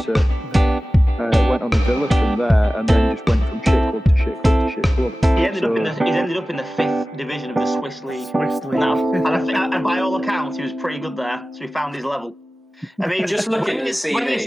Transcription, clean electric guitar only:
0.55 0.77 B3 medium
0.55 0.77 D4 medium
0.55 0.77 G4 medium
1.32 1.55 B3 medium
1.32 1.55 D4 medium
1.32 1.55 G4 medium
2.10 2.33 B3 medium
2.10 2.33 D4 medium
2.10 2.33 G4 medium
2.89 3.11 C4 medium
2.89 3.11 E4 medium
2.89 3.11 A4 medium
3.66 3.89 C4 medium
3.66 3.89 E4 medium
3.66 3.89 A4 medium
4.44 4.67 C4 medium
4.44 4.67 E4 medium
4.44 4.67 A4 medium
5.23 5.45 C4 medium
5.23 5.45 E4 medium
5.23 5.45 A4 medium
5.48 muted clean electric guitar stroke soft
6.00 6.23 B3 medium
6.00 6.23 D4 medium
6.00 6.23 G4 medium
6.78 7.01 B3 medium
6.78 7.01 D4 medium
6.78 7.01 G4 medium
7.56 7.78 B3 medium
7.56 7.79 D4 medium
7.56 7.79 G4 medium
8.34 8.57 B3 medium
8.34 8.57 D4 medium
8.34 8.57 G4 medium
8.72 12.86 C4 medium
8.72 12.88 E4 medium
8.78 12.91 A4 medium

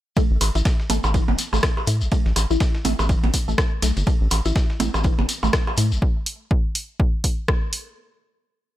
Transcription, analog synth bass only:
0.31 0.38 A1 medium
0.41 0.51 A1 medium
0.55 0.62 A1 loud
0.90 1.00 A1 medium
1.04 1.19 A1 medium
1.28 1.35 G1 medium
1.53 1.60 A1 medium
1.87 2.03 A2 medium
2.02 2.09 A1 medium
2.26 2.33 A1 medium
2.36 2.46 A1 loud
2.50 2.57 A1 loud
2.85 2.95 A1 medium
2.99 3.15 A1 medium
3.24 3.30 A1 loud
3.48 3.55 A1 medium
3.82 3.92 B1 medium
3.97 4.04 G1 loud
4.21 4.28 A1 loud
4.31 4.41 A1 medium
4.46 4.52 A1 loud
4.80 4.90 A1 medium
4.94 5.10 A1 loud
5.19 5.26 G1 medium
5.43 5.50 A1 medium
5.78 5.93 A2 medium
5.92 5.99 A1 medium

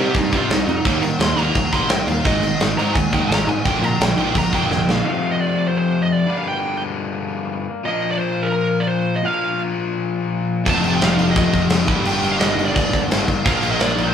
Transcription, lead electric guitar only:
0.01 0.16 G4 medium
0.18 0.36 D#4 medium
0.36 0.53 F4 loud
0.53 0.68 D#4 medium
0.69 1.02 D#4 loud
1.22 1.38 C6 loud
1.38 1.72 A#5 loud
1.74 1.90 C6 loud
1.90 2.07 G5 loud
2.07 2.25 F5 loud
2.26 2.59 D#5 loud
2.78 2.93 A#5 loud
2.94 3.12 G#5 loud
3.14 3.28 G5 loud
3.28 3.46 A#5 loud
3.48 3.65 G#5 loud
3.66 3.84 G5 medium
3.84 4.02 A#5 medium
4.02 4.17 G5 medium
4.18 4.38 G5 loud
4.38 4.54 A#5 loud
4.55 4.71 G5 loud
4.72 4.91 G5 loud
4.91 5.04 F5 loud
5.06 5.30 F5 loud
5.31 5.41 D#5 medium
5.41 5.67 D5 medium
5.68 5.76 C5 medium
5.78 6.01 C5 loud
6.03 6.12 D#5 medium
6.12 6.39 D5 loud
6.37 6.45 F5 loud
6.48 6.80 G5 loud
7.86 8.10 D#5 loud
8.11 8.18 D5 medium
8.18 8.47 C5 medium
8.42 8.51 A#4 medium
8.53 8.81 A#4 loud
8.80 8.88 D5 medium
8.88 9.16 C5 loud
9.16 9.25 D#5 loud
9.25 9.60 F5 loud
10.70 10.94 A5 loud
10.95 11.02 G5 loud
11.05 11.30 F5 medium
11.31 11.37 D#5 medium
11.38 11.62 D#5 medium
12.06 12.30 G5 loud
12.32 12.40 F5 medium
12.40 12.65 D#5 medium
12.66 12.70 D5 medium
12.74 12.99 D5 medium
13.47 13.71 F5 loud
13.72 13.81 D#5 medium
13.81 14.08 D5 loud
14.07 14.14 C5 loud

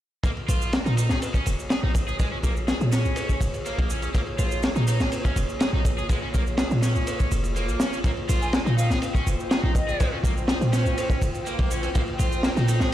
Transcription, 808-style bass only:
0.49 0.79 A#1 medium
0.86 1.12 A#2 medium
1.11 1.18 A#1 loud
1.47 1.55 F1 medium
1.84 2.14 A#1 medium
2.43 2.74 A#1 medium
2.81 3.07 A#2 medium
3.05 3.13 A#1 loud
3.41 3.50 F1 medium
3.78 4.09 A#1 medium
4.39 4.69 A#1 medium
4.76 5.02 A#2 medium
5.00 5.08 A#1 loud
5.36 5.45 F1 medium
5.73 6.04 A#1 medium
6.35 6.65 A#1 medium
6.71 6.97 A#2 medium
6.96 7.04 A#1 loud
7.32 7.70 F1 medium
7.69 7.77 A#1 loud
8.29 8.60 A#1 medium
8.66 8.92 A#2 medium
8.90 8.99 A#1 loud
9.27 9.35 F1 medium
9.64 9.94 A#1 medium
10.24 10.55 A#1 medium
10.61 10.87 A#2 medium
10.86 10.94 A#1 loud
11.22 11.30 F1 medium
11.59 11.89 A#1 medium
12.20 12.50 A#1 medium
12.57 12.82 A#2 medium
12.81 12.89 A#1 loud

